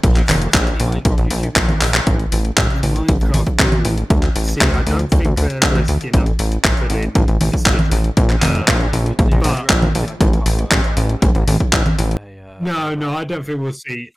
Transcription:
0.03 0.22 A#1 loud
0.03 kick loud
0.03 closed hi-hat loud
0.16 clap soft
0.16 closed hi-hat soft
0.29 0.48 F1 medium
0.29 clap medium
0.29 open hi-hat loud
0.29 high conga medium
0.42 closed hi-hat soft
0.54 0.73 A#1 loud
0.54 kick loud
0.54 clap loud
0.54 closed hi-hat loud
0.67 closed hi-hat soft
0.80 0.99 A#1 loud
0.80 open hi-hat loud
0.92 closed hi-hat soft
1.05 1.15 A#1 medium
1.05 kick loud
1.05 closed hi-hat medium
1.18 1.27 A#1 loud
1.18 closed hi-hat soft
1.30 1.49 A#1 loud
1.30 open hi-hat loud
1.43 closed hi-hat soft
1.56 1.75 A#1 medium
1.56 kick loud
1.56 clap loud
1.56 closed hi-hat loud
1.69 closed hi-hat soft
1.69 high conga medium
1.81 2.00 A#1 medium
1.81 clap medium
1.81 open hi-hat loud
1.94 clap loud
1.94 closed hi-hat soft
2.07 2.26 A1 loud
2.07 kick loud
2.07 closed hi-hat medium
2.19 closed hi-hat soft
2.32 2.51 A1 medium
2.32 open hi-hat loud
2.45 closed hi-hat soft
2.58 2.67 A1 loud
2.58 kick loud
2.58 clap loud
2.58 closed hi-hat loud
2.70 closed hi-hat soft
2.83 3.02 A1 medium
2.83 open hi-hat loud
2.96 closed hi-hat soft
3.08 3.18 A1 loud
3.08 kick loud
3.08 closed hi-hat loud
3.21 3.31 A1 medium
3.21 closed hi-hat soft
3.34 3.43 A1 medium
3.34 open hi-hat loud
3.34 high conga medium
3.47 kick medium
3.47 closed hi-hat soft
3.59 3.69 A1 medium
3.59 kick loud
3.59 clap loud
3.59 closed hi-hat loud
3.72 closed hi-hat soft
3.72 high conga medium
3.85 4.04 A1 medium
3.85 open hi-hat loud
3.98 closed hi-hat soft
4.10 4.29 D2 loud
4.10 kick loud
4.10 closed hi-hat loud
4.23 clap soft
4.23 closed hi-hat soft
4.36 4.54 A1 medium
4.36 open hi-hat loud
4.48 closed hi-hat soft
4.61 4.80 D2 loud
4.61 kick loud
4.61 clap loud
4.61 closed hi-hat medium
4.74 closed hi-hat soft
4.87 5.05 D2 loud
4.87 open hi-hat loud
4.99 closed hi-hat soft
5.12 5.21 D2 medium
5.12 kick loud
5.12 closed hi-hat medium
5.25 5.34 D2 medium
5.25 closed hi-hat soft
5.37 5.47 D2 loud
5.37 open hi-hat loud
5.50 closed hi-hat soft
5.63 5.82 D2 loud
5.63 kick loud
5.63 clap loud
5.63 closed hi-hat loud
5.75 closed hi-hat soft
5.75 high conga medium
5.88 5.98 D2 medium
5.88 open hi-hat loud
6.01 closed hi-hat soft
6.14 6.32 A1 loud
6.14 kick loud
6.14 closed hi-hat medium
6.26 closed hi-hat soft
6.39 6.58 A1 medium
6.39 open hi-hat loud
6.52 closed hi-hat soft
6.64 6.74 A1 loud
6.64 kick loud
6.64 clap loud
6.64 closed hi-hat medium
6.77 closed hi-hat soft
6.90 7.09 A1 medium
6.90 open hi-hat loud
7.03 closed hi-hat soft
7.15 7.25 A1 loud
7.15 kick loud
7.15 closed hi-hat medium
7.28 7.38 A1 medium
7.28 closed hi-hat soft
7.41 7.50 A1 medium
7.41 open hi-hat loud
7.41 high conga medium
7.53 kick medium
7.53 closed hi-hat soft
7.66 7.76 A1 medium
7.66 kick loud
7.66 clap loud
7.66 closed hi-hat loud
7.79 closed hi-hat soft
7.79 high conga medium
7.92 8.10 A1 medium
7.92 open hi-hat loud
8.04 closed hi-hat soft
8.17 8.36 A#1 loud
8.17 kick loud
8.17 closed hi-hat medium
8.30 clap soft
8.30 closed hi-hat soft
8.42 8.61 F1 medium
8.42 clap medium
8.42 open hi-hat loud
8.42 high conga medium
8.55 closed hi-hat soft
8.68 8.87 A#1 loud
8.68 kick loud
8.68 clap loud
8.68 closed hi-hat medium
8.81 closed hi-hat soft
8.93 9.12 A#1 loud
8.93 open hi-hat loud
9.06 closed hi-hat soft
9.19 9.28 A#1 medium
9.19 kick loud
9.19 closed hi-hat medium
9.32 9.41 A#1 loud
9.32 closed hi-hat soft
9.44 9.54 A#1 medium
9.44 open hi-hat loud
9.57 closed hi-hat soft
9.70 9.88 A#1 loud
9.70 kick loud
9.70 clap loud
9.70 closed hi-hat medium
9.82 closed hi-hat soft
9.82 high conga medium
9.95 10.04 A#1 medium
9.95 open hi-hat loud
10.08 closed hi-hat soft
10.21 10.39 A1 loud
10.21 kick loud
10.21 closed hi-hat medium
10.33 closed hi-hat soft
10.46 10.65 A1 medium
10.46 open hi-hat loud
10.59 closed hi-hat soft
10.71 10.81 A1 loud
10.71 kick loud
10.71 clap loud
10.71 closed hi-hat medium
10.84 closed hi-hat soft
10.97 11.16 A1 medium
10.97 open hi-hat loud
11.09 closed hi-hat soft
11.22 11.32 A1 loud
11.22 kick loud
11.22 closed hi-hat medium
11.35 11.44 A1 medium
11.35 closed hi-hat soft
11.48 11.57 A1 medium
11.48 open hi-hat loud
11.48 high conga medium
11.60 kick medium
11.60 closed hi-hat soft
11.73 11.82 A1 medium
11.73 kick loud
11.73 clap loud
11.73 closed hi-hat medium
11.86 closed hi-hat soft
11.86 high conga medium
11.98 12.17 A1 medium
11.98 open hi-hat loud
12.11 closed hi-hat soft

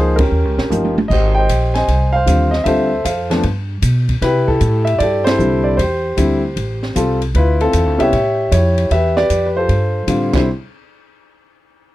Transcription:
0.00 0.30 C#2 medium
0.00 0.16 F3 medium
0.00 0.16 A#3 medium
0.00 0.16 D#4 medium
0.00 0.16 G#4 medium
0.00 0.18 C5 medium
0.16 0.93 C#4 medium
0.16 0.91 A#4 medium
0.16 kick medium
0.16 ride medium
0.20 0.70 G4 medium
0.31 0.45 D#2 medium
0.45 0.57 C#2 medium
0.58 0.70 A#1 medium
0.58 snare soft
0.70 1.09 G1 medium
0.70 0.94 F3 medium
0.70 0.94 A#3 medium
0.70 0.94 D#4 medium
0.70 0.94 G4 medium
0.70 hi-hat pedal soft
0.70 high tom soft
0.85 high tom soft
0.98 high tom medium
1.08 1.48 G#1 medium
1.08 1.33 D#5 medium
1.08 kick medium
1.08 crash medium
1.12 1.85 G4 medium
1.12 1.37 C5 medium
1.35 1.76 D#5 medium
1.35 1.75 G5 loud
1.39 1.76 C5 medium
1.49 1.87 A#1 medium
1.49 kick soft
1.49 hi-hat pedal soft
1.49 ride medium
1.74 2.14 C5 medium
1.74 2.50 D#5 medium
1.74 2.15 G#5 medium
1.74 snare soft
1.74 ride soft
1.88 2.26 C2 medium
1.88 kick soft
1.88 ride soft
2.13 2.63 C5 medium
2.13 2.54 F5 loud
2.26 2.65 D#2 medium
2.26 2.50 D3 medium
2.26 2.50 G3 medium
2.26 2.50 C4 medium
2.26 2.51 F4 medium
2.26 kick soft
2.26 hi-hat pedal medium
2.26 ride medium
2.51 2.66 D#5 medium
2.51 snare soft
2.64 3.04 D2 medium
2.64 2.89 D3 medium
2.64 2.89 G3 medium
2.64 2.89 C4 medium
2.64 2.90 F4 medium
2.64 3.05 A4 medium
2.64 3.06 C5 medium
2.64 3.05 E5 medium
2.64 kick soft
2.64 ride medium
3.05 3.43 F2 medium
3.05 3.42 A4 medium
3.05 3.42 C5 medium
3.05 3.41 F5 medium
3.05 kick soft
3.05 hi-hat pedal medium
3.05 ride medium
3.30 3.42 F3 medium
3.30 3.43 A3 medium
3.30 3.43 B3 medium
3.30 3.43 D4 medium
3.30 snare soft
3.30 ride soft
3.43 3.82 G2 medium
3.43 kick soft
3.43 ride medium
3.82 4.21 B2 medium
3.82 kick soft
3.82 hi-hat pedal medium
3.82 ride medium
4.09 kick soft
4.09 ride soft
4.22 4.60 C3 medium
4.22 4.49 E4 medium
4.22 4.97 G4 medium
4.22 4.46 B4 medium
4.22 kick soft
4.22 snare soft
4.22 ride medium
4.48 5.23 E4 medium
4.48 4.84 A4 medium
4.48 kick soft
4.61 4.99 A2 medium
4.61 kick soft
4.61 hi-hat pedal medium
4.61 ride medium
4.85 4.98 E5 medium
4.85 ride soft
4.99 5.38 G2 medium
4.99 5.75 G4 medium
4.99 5.27 A4 medium
4.99 5.26 D5 loud
4.99 kick soft
4.99 ride medium
5.24 5.66 C5 loud
5.24 snare medium
5.24 ride medium
5.28 5.38 E4 medium
5.28 5.76 A4 medium
5.38 5.77 C2 medium
5.38 5.78 D3 medium
5.38 5.78 G3 medium
5.38 5.78 C4 medium
5.38 5.79 E4 medium
5.38 hi-hat pedal medium
5.64 5.77 D5 medium
5.77 6.16 E2 medium
5.77 6.93 G4 medium
5.77 6.91 C5 medium
5.77 kick soft
5.77 ride medium
6.17 6.56 D2 medium
6.17 6.40 D3 medium
6.17 6.41 G3 medium
6.17 6.41 C4 medium
6.17 6.41 E4 medium
6.17 kick soft
6.17 hi-hat pedal medium
6.17 ride medium
6.56 6.94 A1 medium
6.56 kick soft
6.56 ride medium
6.83 snare soft
6.95 7.33 C2 medium
6.95 7.19 G3 medium
6.95 7.19 C4 medium
6.95 7.19 F4 medium
6.95 7.19 A4 medium
6.95 kick soft
6.95 hi-hat pedal medium
6.95 ride medium
7.22 ride soft
7.34 7.72 D2 medium
7.34 7.97 E4 medium
7.34 7.62 F4 medium
7.34 7.59 B4 medium
7.34 kick soft
7.34 ride medium
7.60 8.11 C4 medium
7.60 8.11 F4 medium
7.60 8.01 A4 loud
7.60 ride soft
7.73 7.86 E2 medium
7.73 kick soft
7.73 hi-hat pedal medium
7.73 ride medium
7.86 7.99 D2 medium
7.98 8.11 C2 medium
7.98 8.11 B3 medium
7.98 8.11 C#4 medium
7.98 8.11 E4 medium
7.98 8.01 G4 medium
7.98 8.54 E5 loud
7.98 ride soft
8.02 8.53 G4 medium
8.02 8.50 C#5 medium
8.13 8.51 A2 medium
8.13 kick soft
8.13 ride medium
8.52 8.90 F2 medium
8.52 8.89 E4 medium
8.52 8.89 G4 medium
8.52 8.88 C#5 medium
8.52 kick soft
8.52 hi-hat pedal medium
8.52 ride medium
8.78 ride soft
8.91 9.29 E2 medium
8.91 9.17 G4 medium
8.91 9.17 B4 medium
8.91 9.15 E5 loud
8.91 kick soft
8.91 ride medium
9.17 9.66 G4 medium
9.17 9.45 B4 medium
9.17 9.47 D5 loud
9.17 snare soft
9.30 9.68 F2 medium
9.30 kick soft
9.30 hi-hat pedal medium
9.30 ride medium
9.46 9.55 B4 medium
9.57 10.07 F4 medium
9.57 10.31 A4 medium
9.57 10.30 C5 medium
9.69 10.07 G2 medium
9.69 kick soft
9.69 ride medium
10.07 10.32 A2 medium
10.07 10.32 D3 medium
10.07 10.33 G3 medium
10.07 10.33 C4 medium
10.07 10.34 F4 medium
10.07 kick soft
10.07 hi-hat pedal soft
10.07 ride medium
10.33 10.45 C2 medium
10.33 10.46 D3 medium
10.33 10.46 G3 medium
10.33 10.46 C4 medium
10.33 10.46 E4 medium
10.33 10.47 C5 medium
10.33 kick medium
10.33 snare medium
10.33 crash medium

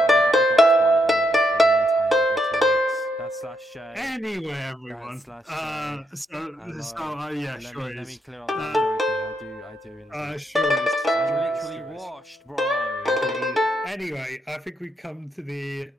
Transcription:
0.09 0.33 D5 loud
0.33 0.58 C5 medium
0.58 3.64 E3 medium
0.58 1.06 E5 loud
1.09 1.34 E5 loud
1.34 1.59 D5 medium
1.60 2.07 E5 loud
2.11 2.35 C5 medium
2.37 2.52 D5 medium
2.54 2.61 D5 medium
2.61 5.75 C5 medium
8.49 8.73 G4 medium
8.75 8.98 A4 medium
9.00 10.51 C5 medium
10.55 10.62 D5 medium
10.63 10.69 D5 soft
10.70 10.76 D5 medium
10.86 10.92 D5 soft
10.93 11.00 D5 soft
11.05 13.88 E3 medium
11.05 12.54 E5 medium
12.58 13.04 D5 medium
13.05 13.88 C3 soft
13.05 13.14 C5 medium
13.16 13.21 C5 medium
13.22 13.28 C5 medium
13.29 13.33 C5 soft
13.35 13.41 C5 soft
13.42 13.49 C5 soft
13.56 13.88 A4 medium

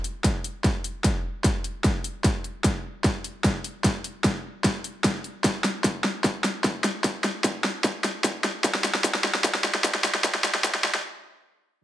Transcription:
0.04 closed hi-hat medium
0.24 kick medium
0.24 snare soft
0.24 closed hi-hat medium
0.44 closed hi-hat medium
0.64 kick loud
0.64 snare medium
0.64 closed hi-hat medium
0.84 closed hi-hat medium
1.04 kick medium
1.04 snare medium
1.04 closed hi-hat medium
1.44 kick medium
1.44 snare medium
1.44 closed hi-hat medium
1.64 closed hi-hat medium
1.84 kick medium
1.84 snare medium
1.84 closed hi-hat medium
2.04 closed hi-hat medium
2.24 kick loud
2.24 snare medium
2.24 closed hi-hat medium
2.44 closed hi-hat medium
2.64 kick medium
2.64 snare medium
2.64 closed hi-hat medium
3.04 kick medium
3.04 snare medium
3.04 closed hi-hat medium
3.24 closed hi-hat medium
3.44 kick loud
3.44 snare medium
3.44 closed hi-hat medium
3.64 closed hi-hat medium
3.84 kick loud
3.84 snare medium
3.84 closed hi-hat medium
4.04 closed hi-hat medium
4.24 kick loud
4.24 snare medium
4.24 closed hi-hat medium
4.64 kick medium
4.64 snare medium
4.64 closed hi-hat medium
4.84 closed hi-hat soft
5.04 kick medium
5.04 snare medium
5.04 closed hi-hat medium
5.24 closed hi-hat soft
5.44 kick loud
5.44 snare medium
5.44 closed hi-hat medium
5.64 snare medium
5.64 closed hi-hat medium
5.84 kick medium
5.84 snare medium
5.84 closed hi-hat medium
6.04 snare medium
6.24 kick loud
6.24 snare medium
6.24 closed hi-hat medium
6.44 snare medium
6.44 closed hi-hat soft
6.64 kick loud
6.64 snare medium
6.64 closed hi-hat medium
6.84 snare medium
6.84 closed hi-hat medium
7.04 kick loud
7.04 snare medium
7.04 closed hi-hat medium
7.24 snare medium
7.24 closed hi-hat medium
7.44 kick loud
7.44 snare medium
7.44 closed hi-hat medium
7.64 snare medium
7.84 kick loud
7.84 snare medium
7.84 closed hi-hat medium
8.04 snare medium
8.04 closed hi-hat medium
8.24 kick medium
8.24 snare medium
8.24 closed hi-hat medium
8.44 snare medium
8.44 closed hi-hat medium
8.64 kick loud
8.64 snare medium
8.64 closed hi-hat medium
8.75 snare medium
8.84 snare medium
8.84 closed hi-hat medium
8.95 snare medium
9.04 kick loud
9.04 snare medium
9.04 closed hi-hat medium
9.15 snare medium
9.24 snare loud
9.35 snare medium
9.44 kick loud
9.44 snare loud
9.44 closed hi-hat medium
9.55 snare medium
9.64 snare loud
9.64 closed hi-hat medium
9.75 snare medium
9.84 kick loud
9.84 snare loud
9.84 closed hi-hat medium
9.95 snare medium
10.04 snare loud
10.04 closed hi-hat medium
10.15 snare medium
10.24 kick loud
10.24 snare loud
10.24 closed hi-hat medium
10.35 snare medium
10.44 snare loud
10.44 closed hi-hat medium
10.55 snare medium
10.64 kick loud
10.64 snare loud
10.64 closed hi-hat medium
10.75 snare medium
10.84 snare loud
10.95 snare medium

